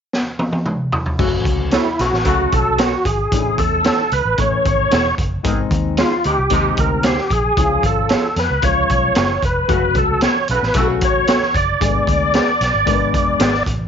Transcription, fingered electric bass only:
1.19 1.46 F#1 medium
1.46 1.76 C#2 medium
1.99 2.09 B1 medium
2.13 2.23 A1 medium
2.26 2.46 C#2 medium
2.53 2.93 B1 medium
3.05 3.26 G#1 medium
3.32 3.58 A1 medium
3.58 3.89 E2 medium
4.12 4.22 C#2 medium
4.25 4.35 A1 medium
4.38 4.59 A1 medium
4.66 4.86 G#1 medium
4.92 5.12 E1 medium
5.19 5.39 F#1 medium
5.45 5.65 G#1 loud
5.71 6.01 D#2 medium
6.25 6.35 D2 medium
6.38 6.48 C2 medium
6.51 6.71 D#2 medium
6.78 7.18 D2 medium
7.31 7.51 A#1 medium
7.57 7.77 C#2 medium
7.83 8.14 G#1 medium
8.36 8.47 F2 medium
8.50 8.60 C#2 medium
8.63 8.83 C#2 medium
8.90 9.10 B1 medium
9.17 9.37 F#1 medium
9.43 9.63 F1 medium
9.69 9.97 F#1 medium
9.95 10.26 C#2 medium
10.49 10.59 B1 medium
10.63 10.72 A1 medium
10.75 11.02 B1 medium
11.02 11.42 A1 medium
11.55 11.75 F#1 medium
11.81 12.02 G#1 medium
12.08 12.38 D2 medium
12.61 12.71 B1 medium
12.74 12.84 G#1 medium
12.88 13.14 G#1 medium
13.14 13.34 F#1 medium
13.41 13.61 G#1 medium
13.67 13.87 A1 medium

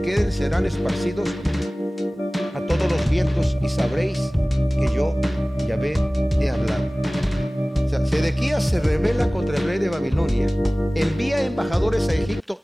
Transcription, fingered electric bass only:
0.00 0.14 G1 medium
0.17 1.41 G1 loud
1.45 1.59 D2 medium
2.70 3.02 D2 medium
3.06 4.30 C2 medium
4.34 4.49 G1 medium
4.50 4.83 C2 medium
4.86 5.92 C2 medium
5.95 7.19 C2 medium
7.23 7.38 G1 medium
7.76 8.81 C2 medium
8.84 10.08 G1 loud
10.12 10.27 D2 medium
10.28 10.61 G1 medium
10.65 11.70 G1 medium
11.73 12.40 G1 loud

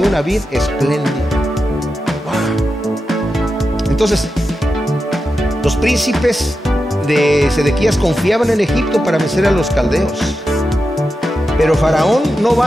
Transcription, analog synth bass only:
0.04 0.14 G1 loud
0.30 0.40 G1 loud
0.55 0.65 D2 loud
0.81 0.90 D3 loud
1.19 1.29 D2 loud
1.31 1.41 D2 loud
1.70 1.79 D2 loud
1.82 1.92 D2 loud
2.08 2.17 D2 medium
2.33 2.63 A1 loud
2.84 2.94 A2 loud
3.22 3.32 A1 loud
3.35 3.45 A1 loud
3.73 3.83 A1 loud
3.86 3.95 A1 loud
4.11 4.21 A1 loud
4.37 4.46 A1 loud
4.62 4.72 D2 loud
4.87 4.97 D3 loud
5.25 5.35 D2 loud
5.38 5.48 D2 loud
5.76 5.86 D2 loud
5.89 5.99 D2 loud
6.14 6.24 D2 loud
6.40 6.50 D2 loud
6.65 6.75 G1 loud
6.91 7.00 G2 loud
7.29 7.39 G1 loud
7.41 7.51 G1 loud
7.80 7.89 G1 loud
7.92 8.02 G1 loud
8.18 8.28 G1 loud
8.43 8.53 G1 loud
8.69 8.78 D2 loud
8.94 9.04 D3 loud
9.32 9.42 D2 loud
9.45 9.55 D2 loud
9.83 9.93 D2 loud
9.96 10.06 D2 loud
10.21 10.31 D2 loud
10.47 10.76 D2 loud
10.97 11.07 D3 loud
11.36 11.45 D2 loud
11.48 11.58 D2 loud
11.86 11.96 D2 loud
11.99 12.09 D2 loud
12.25 12.34 D2 loud
12.50 12.60 D2 loud

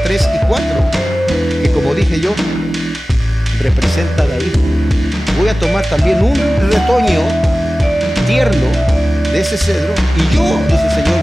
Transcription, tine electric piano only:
0.56 0.84 F#3 medium
0.56 0.84 A3 medium
0.56 0.85 C4 medium
0.56 0.85 D4 medium
0.56 0.85 E4 medium
1.27 2.18 E3 medium
1.27 2.18 G#3 medium
1.27 2.19 B3 medium
1.27 2.19 D4 medium
1.27 2.20 E4 medium
2.36 2.90 E3 medium
2.36 2.91 G#3 medium
2.36 2.91 B3 medium
2.36 2.92 D4 medium
2.36 2.92 E4 medium
3.82 4.17 B4 soft
3.82 4.17 D5 medium
4.19 4.38 G4 medium
4.19 4.39 B4 medium
4.40 4.56 E4 medium
4.40 4.74 G4 medium
4.53 5.07 F3 medium
4.53 5.08 A3 medium
4.53 5.08 C4 medium
4.53 5.09 D4 medium
4.57 5.09 E4 medium
6.34 6.80 F#3 medium
6.34 6.80 A3 medium
6.34 6.81 C4 medium
6.34 6.81 D4 medium
6.34 6.81 E4 medium
7.06 8.24 E3 medium
7.06 8.24 G#3 medium
7.06 8.25 B3 medium
7.06 8.25 D4 medium
7.06 8.26 E4 medium
8.50 8.79 F3 medium
8.50 8.79 A3 medium
8.50 8.80 C4 medium
8.50 8.80 D4 medium
8.50 8.80 E4 medium
8.87 9.32 F3 medium
8.87 9.33 A3 medium
8.87 9.33 C4 medium
8.87 9.33 D4 medium
8.87 9.34 E4 medium
10.31 10.59 F3 medium
10.31 10.59 A3 medium
10.31 10.60 C4 medium
10.31 10.60 D4 medium
10.31 10.61 E4 medium

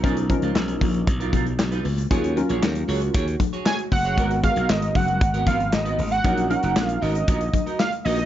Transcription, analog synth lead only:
3.66 3.78 G#5 loud
3.92 4.40 F#5 loud
4.44 4.71 F5 loud
4.70 4.95 D#5 loud
4.96 5.44 F#5 loud
5.47 5.71 F5 loud
5.73 6.09 D#5 loud
6.11 6.48 F#5 loud
6.50 6.86 F#5 loud
6.86 7.03 F5 loud
7.02 7.79 D#5 loud
7.79 7.91 F5 loud
8.05 8.25 D#5 loud

